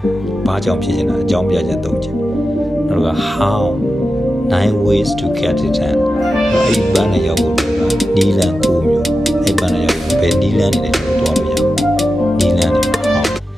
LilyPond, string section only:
\new Staff \with { instrumentName = "String section" } { \clef bass \time 4/4 \key g \minor \tempo 4 = 143 << { g'1~ | g'1 | bes'1 | c''1 |
r1 | r1 | r1 | r1 | } \\ { <g, f bes>1 | <ees, ees d''>1 | <c, c ees'>1 | <d, d f'>1 |
r1 | r1 | r1 | r1 | } >> }